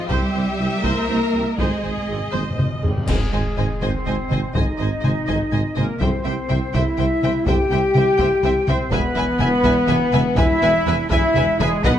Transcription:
Already playing: F4
0.09 C2 G3 G4 C5 E5, taiko
0.34 C2 C5
0.59 C2 E3 C4 G4
0.83 C2 A#3 A#4 C5, taiko
1.09 C2 C5
1.33 C2 E3 C4 G4
1.57 G#1 G#2 G#3 G#4 C5 D#5, taiko
1.66 G#2
1.82 G#1 G#2 C5
1.90 G#2
1.97 G#2
2.05 G#1 G#2 D#3 C4 G#4
2.09 G#1 G#2
2.20 G#2
2.27 G#2
2.32 G#1 G#2 C5, taiko high
2.43 G#2
2.50 G#2
2.58 G#1 G#2 C5, taiko mid
2.64 G#2
2.73 G#2
2.81 G#1 G#2 D#3 G3 C4 G4 G#4, taiko low
2.86 G#2 G3
2.97 G#2
3.06 G#1 G#2 G#3 G#4 C5 D#5 G#5, concert bass drum, taiko, crash
3.10 G#3
3.32 G#1 G#2 C5 D#5 G#5
3.57 G#1 G#2 C5 D#5 G#5, taiko mid
3.81 G#1 G#2 C4 C5 D#5 G#5, taiko
4.06 G#1 G#2 C5 D#5 G#5, taiko mid
4.30 G#1 G#2 C5 D#5 G#5, taiko mid
4.54 G#1 G#2 D#4 C5 D#5 G#5, taiko
4.78 G#1 G#2 C5 D#5 G#5
5.01 G#1 G#2 C5 D#5 G#5, taiko mid
5.27 G#1 G#2 C5 D#5 G#5, taiko
5.52 G#1 G#2 C5 D#5 G#5, taiko mid
5.76 G#1 G#2 A#3 A#4 C5 D#5 G#5, taiko mid
6.00 C2 C3 C4 C5 E5 G5, taiko
6.24 C2 C3 C5 E5 G5
6.49 C2 C3 C5 E5 G5, taiko mid
6.73 C2 C3 E4 C5 E5 G5, taiko
6.97 C2 C3 C5 E5 G5, taiko mid
7.23 C2 C3 C5 E5 G5, taiko mid
7.46 C2 C3 G4 C5 E5 G5, taiko
7.71 C2 C3 C5 E5 G5
7.95 C2 C3 C5 E5 G5, taiko mid
8.18 C2 C3 C5 E5 G5, taiko
8.43 C2 C3 C5 E5 G5, taiko mid
8.67 C2 C3 C4 C5 E5 G5, taiko mid
8.89 E1 E2 B3 B4 E5 G#5, taiko
8.94 B4
9.15 E1 E2 B4 E5 G#5
9.39 E1 E2 B4 E5 G#5, taiko mid
9.63 E1 E2 B4 E5 G#5, taiko
9.87 E1 E2 B4 E5 G#5, taiko mid
10.12 E1 E2 B4 E5 G#5, taiko mid
10.37 E1 E2 E4 B4 E5 G#5, taiko
10.62 E1 E2 B4 E5 G#5
10.86 E1 E2 B4 E5 G#5, taiko mid
11.09 E1 E2 E4 B4 E5 G#5, taiko
11.34 E1 E2 B4 E5 G#5, taiko mid
11.59 E1 E2 G#3 G#4 B4 E5 G#5, taiko mid
11.83 B1 B2 B3 B4 D#5 F#5, taiko

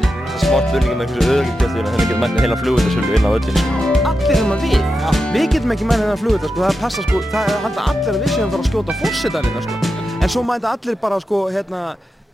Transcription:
0.03 E2 F#4 B4 D5 G5, kick, snare
0.24 G4 G5
0.28 E5, snare
0.35 snare
0.41 C2 E3 G3 B3 E4 D5, kick, snare, hi-hat pedal
0.66 E5, snare
0.81 D2 B2 E5, kick, snare
1.06 snare
1.20 E2 E3 G3 B3 E4, kick, snare, hi-hat pedal
1.44 B3 E4 F5, snare
1.60 F2 G4 B4 E5, kick, snare
1.81 C5 F5, snare
1.85 A4
1.92 snare
1.98 F3 A3 C4 F4 F5, kick, snare, hi-hat pedal
2.24 G5, snare
2.38 C2 C3 F5, kick, snare
2.63 D5, snare
2.77 F3 A3 C4 F4 C#5, kick, snare, hi-hat pedal
3.02 C4 F4 C5, snare
3.16 C2 C3 D5, kick, snare
3.41 C5, snare
3.49 snare
3.55 E3 G3 C4 E4 A4 C5 F5, kick, snare, hi-hat pedal
3.78 C4 E4 G4 D5 E5, snare
3.95 B1 G2 C5, kick, snare
4.19 D5, snare
4.33 C2 E3 G3 C4 E4 E5, kick, snare, hi-hat pedal
4.58 C4 E4, snare
4.71 D2 D3 G4 C5 F#5, kick, snare
4.75 E5
4.98 A4 D5 F#5, snare
5.05 snare
5.12 D3 A3 D4 F#4, kick, snare, hi-hat pedal
5.37 snare
5.51 A1 B2, kick, snare
5.76 snare
5.90 A2, kick, snare, hi-hat pedal
6.15 snare
6.29 G1 G2 B4, kick, snare
6.42 snare
6.54 snare
6.62 snare
6.68 D3 G3 B3 G4, snare, hi-hat pedal
6.93 D5, snare
7.08 D2 D3 E5, kick, snare
7.21 snare
7.33 B4, snare
7.37 A4, snare
7.47 D3 G3 B3 G4, snare, hi-hat pedal
7.72 snare
7.87 C2 C3 D5, kick, snare
8.12 snare
8.25 E3 G3 C4 E4 E5, snare, hi-hat pedal
8.50 C4 E4, snare
8.65 G1 G2, kick, snare
8.90 G5, snare
8.97 snare
9.04 E3 G3 C4 E4 E5, snare, hi-hat pedal
9.29 D5, snare
9.43 A1 A2 B4, kick, snare
9.68 A4, snare
9.82 E3 A3 C#4 E4, snare, hi-hat pedal
10.07 snare
10.22 E2 B2, kick, snare

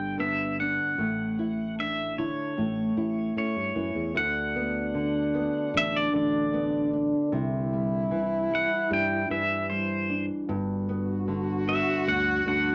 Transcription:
Already playing: G1 G2 D3 B3 D4 G4 G5
0.18 D3 B3 E5
0.60 D4 F#5
0.98 A1 A2 A3
1.39 E4
1.79 D4 E5
2.18 D3 E4 C#5
2.57 A1 A2 A3
2.97 A1 E4
3.36 A2 C#4 C#5
3.56 G2
3.75 F#2 E3 E4
3.95 E2
4.15 D2 D4 F#5
4.56 B3
4.94 D3
5.34 B3
5.74 A1 D4 E5
5.96 D5
6.13 A1 D3
6.53 B3
6.93 D4
7.32 C2 C3 E4
7.73 G3
8.11 E3
8.51 G3
8.55 F#5
8.91 G2 D4 G5
9.30 G2 E3 E5
9.70 G3 C5
10.10 D4
10.48 G1 G2 F#4
10.89 B3
11.28 D3
11.67 B3 E5
12.08 D2 D4 F#5
12.46 D2 D3 F#5

